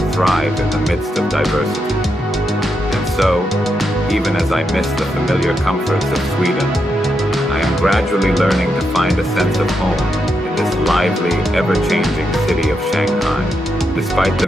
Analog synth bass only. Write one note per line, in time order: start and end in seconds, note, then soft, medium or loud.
0.00 0.11 G#1 loud
0.13 0.26 G#1 medium
0.28 0.40 G#1 loud
0.42 0.55 G#1 medium
0.57 0.70 G#1 medium
0.72 0.84 G#1 medium
0.87 0.99 G#1 loud
1.16 1.29 G#2 medium
1.31 1.43 G#1 medium
1.46 1.58 G#1 loud
1.60 1.73 G#2 medium
1.90 2.02 G#1 medium
2.04 2.17 G#2 loud
2.34 2.46 G#1 medium
2.49 2.61 G#2 medium
2.63 2.76 G#1 loud
2.78 2.90 G#1 medium
2.93 3.05 G#1 medium
3.07 3.20 G#1 medium
3.22 3.34 G#1 loud
3.51 3.64 G#2 medium
3.66 3.79 G#2 medium
3.80 3.93 G#1 loud
3.95 4.08 G#1 medium
4.25 4.37 G#1 medium
4.39 4.52 C#2 loud
4.69 4.81 C#2 medium
4.84 4.96 C#2 medium
4.98 5.11 C#2 loud
5.13 5.25 C#2 medium
5.28 5.40 C#2 medium
5.42 5.55 C#2 medium
5.57 5.70 C#2 loud
5.87 5.99 G#1 medium
6.01 6.14 C#2 medium
6.16 6.29 C#2 loud
6.31 6.43 G#1 medium
6.60 6.73 C#2 medium
6.75 6.87 G#1 loud
7.04 7.17 C#2 medium
7.19 7.31 G#1 medium
7.34 7.46 C#2 loud
7.48 7.61 C#2 medium
7.63 7.76 C#2 medium
7.78 7.90 C#2 medium
7.92 8.05 C#2 loud
8.22 8.34 G#1 medium
8.37 8.49 G#1 medium
8.51 8.64 C#2 loud
8.66 8.78 C#2 medium
8.95 9.08 C#2 medium
9.10 9.23 G#1 loud
9.40 9.52 G#1 medium
9.54 9.67 G#1 medium
9.69 9.81 G#1 loud
9.84 9.96 G#1 medium
9.98 10.11 G#1 medium
10.13 10.26 G#1 medium
10.28 10.40 G#1 loud
10.57 10.70 G#2 medium
10.72 10.84 G#1 medium
10.87 10.99 G#1 loud
11.01 11.14 G#2 medium
11.31 11.43 G#1 medium
11.45 11.58 G#2 loud
11.75 11.87 G#1 medium
11.90 12.02 G#2 medium
12.04 12.17 G#1 loud
12.19 12.32 G#1 medium
12.34 12.46 G#1 medium
12.48 12.61 G#1 medium
12.63 12.76 G#1 loud
12.92 13.05 G#2 medium
13.07 13.20 G#2 medium
13.22 13.34 G#1 loud
13.37 13.49 G#1 medium
13.66 13.79 G#1 medium
13.81 13.93 F#1 loud
14.10 14.23 F#1 medium
14.25 14.37 F#1 medium
14.39 14.44 F#1 loud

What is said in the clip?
thrive in the midst of diversity. And so, even as I miss the familiar comforts of Sweden, I am gradually learning to find a sense of home in this lively, ever-changing city of Shanghai. Despite the